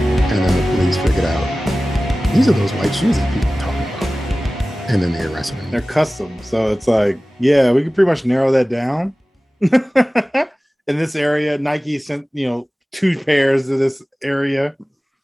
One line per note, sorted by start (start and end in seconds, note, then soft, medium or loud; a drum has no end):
0.00 0.25 C#2 loud
0.00 0.17 F#3 medium
0.00 0.18 A#3 medium
0.00 0.20 C#4 medium
0.00 0.20 F#4 medium
0.18 0.34 F#3 medium
0.18 0.33 A#3 medium
0.18 0.33 C#4 medium
0.18 0.31 F#4 medium
0.18 kick medium
0.33 0.48 F#3 medium
0.33 0.48 A#3 medium
0.33 0.50 C#4 medium
0.33 0.49 F#4 medium
0.46 0.65 F#1 medium
0.46 1.04 F#2 medium
0.46 1.04 C#3 loud
0.46 0.76 F#3 medium
0.46 0.77 A#3 loud
0.46 0.78 C#4 loud
0.46 0.79 F#4 loud
0.46 snare loud
0.46 open hi-hat medium
0.77 0.95 F#1 loud
0.77 0.93 F#3 medium
0.77 0.92 A#3 medium
0.77 0.92 C#4 medium
0.77 0.90 F#4 medium
0.91 1.05 F#3 medium
0.91 1.05 A#3 medium
0.91 1.08 C#4 medium
0.91 1.04 F#4 medium
1.05 1.43 C#2 loud
1.05 1.54 C#3 loud
1.05 1.35 F3 medium
1.05 1.23 G#3 loud
1.05 1.22 B3 loud
1.05 1.21 F4 loud
1.05 kick loud
1.05 crash loud
1.21 1.36 G#3 medium
1.21 1.36 B3 medium
1.21 1.38 F4 medium
1.35 1.65 F3 medium
1.35 1.53 G#3 medium
1.35 1.51 B3 medium
1.35 1.50 F4 medium
1.50 1.65 G#3 medium
1.50 1.66 B3 medium
1.50 1.67 F4 medium
1.64 2.02 C#2 medium
1.64 2.56 C#3 medium
1.64 1.93 F3 loud
1.64 1.94 G#3 loud
1.64 1.95 B3 loud
1.64 1.96 F4 loud
1.64 snare loud
1.64 open hi-hat medium
1.93 2.38 F3 medium
1.93 2.09 G#3 medium
1.93 2.09 B3 medium
1.93 2.06 F4 medium
1.93 kick loud
2.08 2.52 G#3 medium
2.08 2.53 B3 medium
2.08 2.54 F4 medium
2.08 kick medium
2.24 2.61 G#2 loud
2.24 kick loud
2.24 open hi-hat medium
2.52 2.80 F3 medium
2.52 2.70 G#3 medium
2.52 2.69 B3 medium
2.52 2.66 F4 medium
2.67 2.81 G#3 medium
2.67 2.83 B3 medium
2.67 2.83 F4 medium
2.81 3.01 C#2 medium
2.81 3.38 C#3 medium
2.81 3.10 F3 loud
2.81 3.11 G#3 loud
2.81 3.12 B3 loud
2.81 3.13 F4 loud
2.81 snare loud
2.81 open hi-hat medium
3.11 3.31 C#2 medium
3.11 3.39 F3 medium
3.11 3.27 G#3 medium
3.11 3.26 B3 medium
3.11 3.23 F4 medium
3.25 3.40 G#3 medium
3.25 3.41 B3 medium
3.25 3.41 F4 medium
3.39 3.79 C#2 medium
3.39 3.85 C#3 loud
3.39 3.67 F3 loud
3.39 3.57 G#3 loud
3.39 3.57 B3 loud
3.39 3.53 F4 loud
3.39 kick loud
3.39 open hi-hat medium
3.55 3.68 G#3 medium
3.55 3.70 B3 medium
3.55 3.71 F4 medium
3.68 3.99 F3 medium
3.68 3.86 G#3 medium
3.68 3.86 B3 medium
3.68 3.83 F4 medium
3.84 4.00 G#3 medium
3.84 4.02 B3 medium
3.84 4.01 F4 medium
3.99 4.39 C#2 medium
3.99 4.59 C#3 loud
3.99 4.28 F3 medium
3.99 4.29 G#3 medium
3.99 4.31 B3 loud
3.99 4.32 F4 loud
3.99 snare loud
3.99 open hi-hat medium
4.30 4.75 F3 medium
4.30 4.47 G#3 medium
4.30 4.45 B3 medium
4.30 4.44 F4 medium
4.30 kick medium
4.45 4.89 G#3 medium
4.45 4.90 B3 medium
4.45 4.91 F4 medium
4.45 kick medium
4.60 4.97 G#2 medium
4.60 kick medium
4.60 open hi-hat medium
4.89 5.17 F3 medium
4.89 5.06 G#3 medium
4.89 5.04 B3 medium
4.89 5.02 F4 medium
5.03 5.18 G#3 medium
5.03 5.19 B3 medium
5.03 5.20 F4 medium
5.18 5.37 C#2 medium
5.18 5.76 C#3 loud
5.18 5.46 F3 loud
5.18 5.48 G#3 medium
5.18 5.49 B3 medium
5.18 5.50 F4 loud
5.18 snare loud
5.18 open hi-hat medium
5.47 5.67 C#2 loud
5.47 5.76 F3 medium
5.47 5.66 G#3 medium
5.47 5.64 B3 medium
5.47 5.62 F4 medium
5.64 5.78 G#3 medium
5.64 5.77 B3 medium
5.64 5.77 F4 medium
5.77 6.15 B1 loud
5.77 6.22 B2 loud
5.77 6.06 F#3 loud
5.77 5.95 B3 loud
5.77 5.94 D#4 loud
5.77 5.91 F#4 loud
5.77 kick loud
5.77 crash loud
5.92 6.08 B3 medium
5.92 6.09 D#4 medium
5.92 6.10 F#4 medium
6.08 6.37 F#3 medium
6.08 6.25 B3 medium
6.08 6.23 D#4 medium
6.08 6.21 F#4 medium
6.22 6.38 B3 medium
6.22 6.39 D#4 medium
6.22 6.39 F#4 medium
6.37 6.74 B1 medium
6.37 6.97 B2 medium
6.37 6.67 F#3 loud
6.37 6.68 B3 loud
6.37 6.69 D#4 loud
6.37 6.70 F#4 loud
6.37 snare loud
6.37 open hi-hat medium
6.68 7.12 F#3 medium
6.68 6.85 B3 medium
6.68 6.84 D#4 medium
6.68 kick medium
6.72 6.82 F#4 medium
6.82 7.29 D#4 medium
6.82 7.30 F#4 medium
6.82 kick medium
6.87 7.28 B3 medium
6.97 7.34 F#2 medium
6.97 kick loud
6.97 open hi-hat medium
7.28 7.57 F#3 medium
7.28 7.45 B3 medium
7.28 7.44 D#4 medium
7.28 7.42 F#4 medium
7.44 7.58 B3 medium
7.44 7.59 D#4 medium
7.44 7.59 F#4 medium
7.54 7.73 B1 medium
7.54 8.14 B2 loud
7.54 snare loud
7.54 open hi-hat medium
7.58 7.87 F#3 loud
7.58 7.89 B3 loud
7.58 7.89 D#4 loud
7.58 7.91 F#4 loud
7.86 8.04 F1 loud
7.86 8.15 F#3 medium
7.90 8.06 B3 medium
7.90 8.04 D#4 medium
7.90 8.03 F#4 loud
8.04 8.17 B3 medium
8.04 8.16 D#4 medium
8.04 8.15 F#4 medium
8.16 8.53 F#1 loud
8.16 8.61 F#2 loud
8.16 8.62 C#3 loud
8.16 8.36 F#3 loud
8.16 kick loud
8.16 open hi-hat medium
8.21 8.35 A#3 loud
8.21 8.33 C#4 loud
8.21 8.32 F#4 loud
8.33 8.47 F#3 medium
8.33 8.49 A#3 medium
8.33 8.49 C#4 medium
8.33 8.50 F#4 medium
8.48 8.64 F#3 medium
8.48 8.63 A#3 medium
8.48 8.62 C#4 medium
8.48 8.61 F#4 medium
8.63 8.76 F#3 medium
8.63 8.76 A#3 medium
8.63 8.76 C#4 medium
8.63 8.77 F#4 medium
8.74 9.11 F#1 medium
8.74 9.32 F#2 loud
8.74 9.33 C#3 loud
8.74 9.05 F#3 medium
8.74 9.05 A#3 loud
8.74 9.07 C#4 loud
8.74 9.07 F#4 loud
8.74 snare loud
8.74 open hi-hat medium
9.05 9.23 F#3 medium
9.05 9.22 A#3 medium
9.05 9.21 C#4 medium
9.05 9.20 F#4 medium
9.05 kick medium
9.20 9.34 A#3 medium
9.20 9.33 C#4 medium
9.20 9.33 F#4 medium
9.20 kick medium
9.24 9.35 F#3 medium
9.34 9.71 C#2 medium
9.34 9.93 C#3 loud
9.34 9.64 F3 loud
9.34 9.65 G#3 loud
9.34 9.66 B3 loud
9.34 kick loud
9.34 open hi-hat medium
9.39 9.67 F4 loud
9.64 9.94 F3 medium
9.64 9.81 G#3 medium
9.64 9.80 B3 medium
9.64 kick medium
9.69 9.78 F4 medium
9.79 9.95 G#3 medium
9.79 9.96 B3 medium
9.79 9.97 F4 medium
9.92 10.11 C#2 medium
9.92 10.51 C#3 medium
9.92 10.22 F3 medium
9.92 10.23 G#3 medium
9.92 snare loud
9.92 open hi-hat medium
9.97 10.24 B3 loud
9.97 10.25 F4 loud
10.24 10.42 C#2 medium
10.24 10.51 F3 medium
10.24 10.40 G#3 medium
10.24 10.39 B3 medium
10.24 10.37 F4 medium
10.38 10.53 G#3 medium
10.38 10.52 B3 medium
10.38 10.51 F4 medium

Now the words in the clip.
And then the police figured out these are those white shoes that people are talking about. And then they arrested him. They're custom. So it's like, yeah, we could pretty much narrow that down. In this area, Nike sent, you know, two pairs to this area.